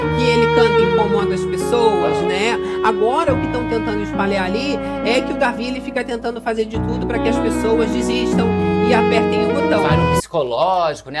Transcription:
0.00 grand piano D#2, viola A#4
0.81 grand piano F#3
1.19 viola F#4
1.60 grand piano C#4 F#4, viola G#4
2.42 viola F#4
3.27 grand piano A1, viola D#4
4.14 grand piano G3, viola C#4
5.02 grand piano B3 E4
6.74 grand piano B1
7.01 grand piano F#3
7.14 viola C#4
7.28 grand piano B3
7.35 viola E4
7.53 viola D#4, grand piano D#4
7.81 grand piano B3
7.93 viola F#4
8.06 grand piano D#4
8.32 grand piano F#2, viola G#4
8.58 grand piano E3
8.84 grand piano A#3
9.10 grand piano D#4
9.37 grand piano E4
9.49 viola A#4
9.63 grand piano D#4
9.89 grand piano E1 E2, viola B4
10.16 grand piano F#3

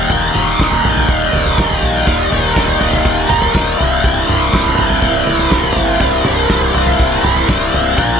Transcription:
Already playing: overdriven electric guitar G3 A#3 D#4
0.09 fingered electric bass D#1, overdriven electric guitar D#2 A#2 D#3 G3 A#3 D#4, kick, floor tom
0.34 fingered electric bass D#1, overdriven electric guitar D#3 G3 A#3 D#4, mid tom
0.58 fingered electric bass D#1, overdriven electric guitar D#2 A#2 D#3 G3 A#3 D#4, kick, snare
0.72 floor tom
0.83 fingered electric bass A#1, overdriven electric guitar D#3 G3 A#3 D#4, floor tom, mid tom
0.97 floor tom
1.09 fingered electric bass D#1, kick, floor tom
1.31 fingered electric bass D#1, overdriven electric guitar D#3 G3 A#3 D#4, floor tom
1.46 floor tom
1.57 fingered electric bass D#1, overdriven electric guitar D#3 G3 A#3 D#4, kick, snare, mid tom
1.71 floor tom
1.82 fingered electric bass A#1, floor tom
2.06 fingered electric bass D#1, overdriven electric guitar D#2 A#2 D#3 G3 A#3 D#4, kick, floor tom
2.31 fingered electric bass D#1, overdriven electric guitar D#3 G3 A#3 D#4, floor tom, mid tom
2.55 fingered electric bass D#1, overdriven electric guitar D#2 A#2 D#3 G3 A#3 D#4, kick, snare
2.68 floor tom
2.80 fingered electric bass D#1, overdriven electric guitar D#3 G3 A#3 D#4, floor tom
2.93 floor tom
3.05 fingered electric bass D#1, kick, floor tom
3.29 fingered electric bass D#1, overdriven electric guitar D#3 G3 A#3 D#4, floor tom, mid tom
3.42 floor tom
3.54 fingered electric bass D#1, overdriven electric guitar D#3 G3 A#3 D#4, kick, snare, mid tom
3.78 fingered electric bass C1, overdriven electric guitar C2 G2 C3 G3 A#3 E4, floor tom
4.02 fingered electric bass C1, overdriven electric guitar C2 G2 C3 G3 A#3 E4, string machine E4 A#4 C5 G5, kick, floor tom
4.27 fingered electric bass C1, overdriven electric guitar C3 G3 A#3 E4, mid tom
4.52 fingered electric bass C1, overdriven electric guitar C2 G2 C3 G3 A#3 E4, kick, snare
4.66 floor tom
4.76 fingered electric bass G1, overdriven electric guitar C3 G3 A#3 E4, floor tom, mid tom
4.90 floor tom
5.02 fingered electric bass C1, kick, floor tom
5.26 fingered electric bass C1, overdriven electric guitar C3 G3 A#3 E4, floor tom
5.39 floor tom
5.50 fingered electric bass C1, overdriven electric guitar C3 G3 A#3 E4, kick, snare, mid tom
5.64 floor tom
5.76 fingered electric bass G1, floor tom
6.00 fingered electric bass C1, overdriven electric guitar C2 G2 C3 G3 A#3 E4, string machine A5, kick, floor tom
6.25 fingered electric bass C1, overdriven electric guitar C3 G3 A#3 E4, floor tom, mid tom
6.49 fingered electric bass C1, overdriven electric guitar C2 G2 C3 G3 A#3 E4, kick, snare
6.61 floor tom
6.74 fingered electric bass C1, overdriven electric guitar C3 G3 A#3 E4, floor tom
6.87 floor tom
6.99 fingered electric bass C1, kick, floor tom
7.23 fingered electric bass C1, overdriven electric guitar G3 A#3 E4, floor tom, mid tom
7.27 overdriven electric guitar C3
7.36 floor tom
7.47 fingered electric bass C1, overdriven electric guitar C3 G3 A#3 E4, kick, snare, mid tom
7.73 fingered electric bass C1, floor tom
7.97 fingered electric bass A#1, overdriven electric guitar A#2 F3 A#3 D4 F4 A#4, string machine F4 D5 G5, kick, floor tom
8.01 string machine A#4

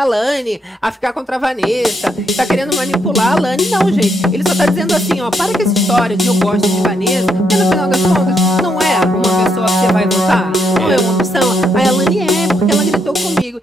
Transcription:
1.63 synth drone F#3, synth arpeggio sound F#3, kick
1.85 synth arpeggio sound F#4, kick, open hi-hat
2.07 synth arpeggio sound F#3, kick
2.18 synth arpeggio sound G#3
2.28 synth arpeggio sound G#3, open hi-hat
2.50 synth arpeggio sound F#3, kick
2.72 synth arpeggio sound F#4, open hi-hat
2.94 synth arpeggio sound F#3, kick
3.05 synth arpeggio sound G#3
3.15 synth arpeggio sound G#3, open hi-hat
3.37 synth arpeggio sound F#3, kick
3.59 synth arpeggio sound F#4, open hi-hat
3.81 synth arpeggio sound F#3, kick
3.92 synth arpeggio sound G#3
4.02 synth arpeggio sound G#3, open hi-hat
4.24 synth arpeggio sound F#3, kick
4.46 synth arpeggio sound F#4, kick, open hi-hat
4.68 synth arpeggio sound F#3, kick
4.79 synth arpeggio sound G#3
4.89 synth arpeggio sound G#3, open hi-hat
5.11 synth arpeggio sound F#3, kick
5.33 synth arpeggio sound F#4, kick, open hi-hat
5.54 synth arpeggio sound F#3, kick
5.66 synth arpeggio sound G#3
5.76 synth arpeggio sound G#3, open hi-hat
5.98 synth arpeggio sound F#3, kick
6.20 synth arpeggio sound F#4, open hi-hat
6.41 synth arpeggio sound F#3, kick
6.53 synth arpeggio sound G#3
6.63 synth arpeggio sound G#3, open hi-hat
6.85 synth arpeggio sound F#3, kick
7.07 synth arpeggio sound F#4, open hi-hat
7.28 synth arpeggio sound F#3, kick
7.40 synth arpeggio sound G#3
7.50 synth arpeggio sound G#3, open hi-hat
7.72 synth arpeggio sound F#3, kick
7.94 synth arpeggio sound C#4, kick, open hi-hat
8.05 synth arpeggio sound F#3
8.15 synth arpeggio sound F#3, kick
8.27 synth arpeggio sound C#4
8.37 synth arpeggio sound F#3, open hi-hat
8.59 synth arpeggio sound F#3, kick
8.81 synth arpeggio sound F#4, kick, open hi-hat
9.02 synth arpeggio sound F#3, kick
9.13 synth arpeggio sound G#3
9.24 synth arpeggio sound G#3, open hi-hat
9.46 synth arpeggio sound F#3, kick
9.67 synth arpeggio sound F#4, open hi-hat
9.89 synth arpeggio sound F#3, kick
10.00 synth arpeggio sound G#3
10.11 synth arpeggio sound G#3, open hi-hat
10.33 synth arpeggio sound F#3, kick
10.54 synth arpeggio sound F#4, open hi-hat
10.76 synth arpeggio sound F#3, kick
10.87 synth arpeggio sound G#3
10.98 synth arpeggio sound G#3, open hi-hat
11.20 synth arpeggio sound F#3, kick
11.41 synth arpeggio sound F#4, kick, open hi-hat
11.63 synth arpeggio sound F#3, kick
11.74 synth arpeggio sound G#3
11.85 synth arpeggio sound G#3, open hi-hat
12.07 synth arpeggio sound F#3, kick
12.28 synth arpeggio sound F#4, kick, open hi-hat
12.50 synth arpeggio sound F#3, kick
12.61 synth arpeggio sound G#3
12.72 synth arpeggio sound G#3, open hi-hat
12.94 synth arpeggio sound F#3, kick
13.15 synth arpeggio sound F#4, open hi-hat
13.37 synth arpeggio sound F#3, kick

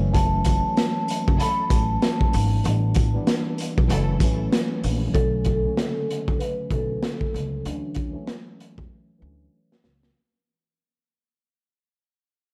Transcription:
Already playing: upright bass F#1, tine electric piano E3 F#3 A3 C#4 E5
0.11 tine electric piano E3 F#3 A3 C#4, vibraphone A5, kick, sleigh bells
0.15 closed hi-hat
0.44 kick, closed hi-hat, sleigh bells
0.65 tine electric piano E3 F#3 A3 C#4
0.77 snare, closed hi-hat, sleigh bells
1.08 closed hi-hat, sleigh bells
1.28 upright bass F#1, kick
1.39 string section F#3 E4 A4, vibraphone B5, closed hi-hat, sleigh bells
1.69 upright bass A1, tine electric piano E3 F#3 A3 C#4, vibraphone A5, kick, closed hi-hat, sleigh bells
2.02 snare, closed hi-hat, sleigh bells
2.21 kick
2.33 upright bass G#1, open hi-hat, sleigh bells
2.64 upright bass A1, tine electric piano E3 G3 B3 D4, closed hi-hat, sleigh bells
2.94 kick, closed hi-hat, sleigh bells
3.14 tine electric piano E3 G3 B3 D4
3.27 snare, closed hi-hat, sleigh bells
3.58 closed hi-hat, sleigh bells
3.78 upright bass B1, kick
3.88 upright bass F#1, tine electric piano E3 F#3 A3 C#4, string section F#3 E4 A4, closed hi-hat, sleigh bells
4.20 upright bass A1, tine electric piano E3 F#3 A3, kick, closed hi-hat, sleigh bells
4.24 tine electric piano C#4
4.52 snare, closed hi-hat, sleigh bells
4.83 upright bass A#1, open hi-hat, sleigh bells
5.11 upright bass B1, tine electric piano D3 F#3 A3 C#4, vibraphone A4, kick, closed hi-hat
5.45 kick, closed hi-hat
5.63 tine electric piano C#3 F#3 A3 C#4
5.70 tine electric piano D3
5.77 snare, closed hi-hat
6.11 closed hi-hat
6.28 upright bass D2, kick
6.39 vibraphone B4, closed hi-hat
6.69 upright bass B1, tine electric piano D3 F#3 A3 C#4, vibraphone A4, kick, closed hi-hat
7.03 snare, closed hi-hat
7.21 kick
7.34 upright bass C#2, closed hi-hat
7.65 upright bass D2, tine electric piano E3 F#3 A3 C#4, closed hi-hat
7.95 kick, closed hi-hat
8.12 tine electric piano E3 F#3 A3 C#4
8.27 snare, closed hi-hat
8.60 closed hi-hat
8.78 upright bass E2, kick
9.18 upright bass D2, tine electric piano E3 F#3 A3 C#4
9.72 snare
9.84 upright bass C#2, snare
10.03 snare

